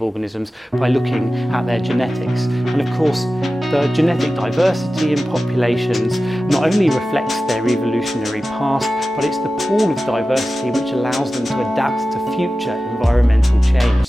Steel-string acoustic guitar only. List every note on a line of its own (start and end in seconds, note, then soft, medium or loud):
0.72 2.25 B2 medium
0.72 2.64 F#4 medium
1.11 1.88 C#4 soft
1.49 3.03 F#3 medium
1.88 2.08 C#4 medium
2.08 3.41 D#4 soft
2.26 3.79 B2 medium
2.65 3.80 F#4 medium
3.03 4.57 F#3 medium
3.42 3.61 C#4 medium
3.61 4.94 D#4 soft
3.80 5.33 B2 medium
3.80 5.73 F#4 medium
4.19 7.26 C#4 soft
4.57 6.11 F#3 medium
4.96 6.48 D#4 medium
5.34 6.96 B2 medium
5.73 6.88 F#4 medium
6.11 6.87 F#3 medium
6.49 6.96 D#4 medium
6.87 8.42 A3 medium
6.87 8.80 A4 medium
7.26 7.65 C#4 medium
7.66 9.19 C#4 medium
8.04 9.57 F#4 medium
8.43 9.95 A3 medium
8.81 9.95 A4 medium
9.19 10.35 C#4 medium
9.58 11.11 F#4 medium
9.96 11.49 A3 medium
9.96 11.87 A4 medium
10.35 10.73 C#4 soft
10.74 12.26 C#4 medium
11.11 12.65 F#4 medium
11.50 13.12 A3 medium
11.88 13.11 A4 medium
12.27 13.23 C#4 medium
12.65 13.23 F#4 medium
13.03 13.80 B2 medium
13.23 14.04 C#4 medium
13.42 14.04 F#3 medium
13.81 14.04 B2 medium
14.00 14.04 B3 medium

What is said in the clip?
organisms by looking at their genetics. And of course, the genetic diversity in populations not only reflects their evolutionary past, but it's the pool of diversity which allows them to adapt to future environmental change.